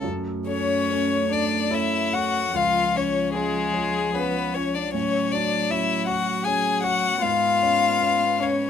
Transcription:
0.03 0.45 F#2 medium
0.03 2.50 A3 medium
0.46 1.27 C#4 medium
0.46 0.85 A4 soft
0.46 0.85 C#5 medium
0.46 1.34 C#5 medium
0.90 1.27 C#4 soft
0.90 1.27 A4 soft
0.90 1.27 C#5 medium
1.31 1.72 D4 medium
1.31 1.68 A4 soft
1.31 1.68 C#5 medium
1.31 1.75 D5 medium
1.70 2.08 C#4 soft
1.70 2.16 E4 medium
1.70 2.08 A4 soft
1.70 2.09 C#5 medium
1.70 2.15 E5 medium
2.13 2.55 F#4 medium
2.13 2.50 A4 soft
2.13 2.51 C#5 soft
2.13 2.57 F#5 medium
2.53 2.94 C#2 medium
2.53 4.90 F3 medium
2.53 2.98 F4 medium
2.53 2.98 F5 medium
2.95 3.38 C#4 medium
2.95 3.31 F4 soft
2.95 3.31 C#5 soft
2.95 3.33 C#5 medium
3.34 4.15 G#3 medium
3.34 3.70 C#4 soft
3.34 3.71 F4 soft
3.34 4.16 G#4 medium
3.34 3.71 C#5 soft
3.73 4.10 F4 soft
3.73 4.10 C#5 soft
4.13 4.58 B3 medium
4.13 4.50 C#4 soft
4.13 4.50 F4 soft
4.13 4.56 B4 medium
4.13 4.50 C#5 soft
4.53 4.77 C#4 medium
4.53 4.89 F4 soft
4.53 4.76 C#5 medium
4.74 4.94 D4 medium
4.74 4.93 D5 medium
4.94 5.31 A2 medium
4.94 7.17 F#3 medium
4.94 5.36 C#4 medium
4.94 5.33 C#5 medium
5.32 5.72 D4 medium
5.32 5.67 F#4 soft
5.32 5.67 C#5 medium
5.32 5.72 D5 medium
5.71 6.04 C#4 soft
5.71 6.09 E4 medium
5.71 6.05 F#4 soft
5.71 6.05 C#5 soft
5.71 6.07 E5 medium
6.07 6.46 F#4 medium
6.07 6.41 F#4 soft
6.07 6.42 C#5 soft
6.07 6.46 F#5 medium
6.45 6.80 C#4 soft
6.45 6.80 F#4 soft
6.45 6.85 G#4 medium
6.45 6.80 C#5 soft
6.45 6.82 G#5 medium
6.83 7.18 F#4 soft
6.83 7.21 F#4 medium
6.83 7.18 C#5 soft
6.83 7.23 F#5 medium
7.21 7.60 G#2 medium
7.21 8.70 B3 medium
7.21 8.41 F4 medium
7.21 8.43 F5 medium
7.62 7.97 C#4 soft
7.62 7.97 C#5 soft
8.01 8.36 B3 soft
8.01 8.37 C#4 soft
8.01 8.37 C#5 soft
8.40 8.70 C#4 medium
8.40 8.70 C#4 soft
8.40 8.70 C#5 soft
8.40 8.70 C#5 medium

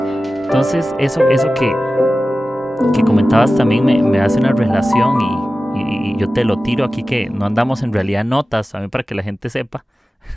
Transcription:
0.00 0.48 G2 soft
0.00 0.49 E5 medium
0.49 1.17 G3 soft
0.49 1.18 C4 soft
0.49 1.18 G4 soft
0.49 1.21 D5 soft
1.20 1.95 C3 soft
1.20 1.39 C5 soft
1.38 1.58 E5 soft
1.58 1.97 B4 soft
1.97 2.75 G3 soft
1.97 2.75 C4 soft
1.97 2.75 G4 soft
1.97 2.78 C5 soft
2.79 6.38 G1 soft
2.79 4.24 B4 soft
2.96 6.54 D2 soft
3.11 6.69 G2 soft
3.28 6.86 D3 soft
3.47 7.05 G3 soft
3.66 7.20 B3 soft
3.84 7.19 D4 soft
4.05 7.20 G4 soft
4.25 7.19 B4 soft
4.47 7.20 D5 soft
4.70 7.20 G5 soft
4.92 7.20 B5 soft
5.16 7.20 D6 soft

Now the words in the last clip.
Entonces, eso, eso que, que comentabas también me, me hace una relación y, y, yo te lo tiro aquí que no andamos en realidad notas, también para que la gente sepa,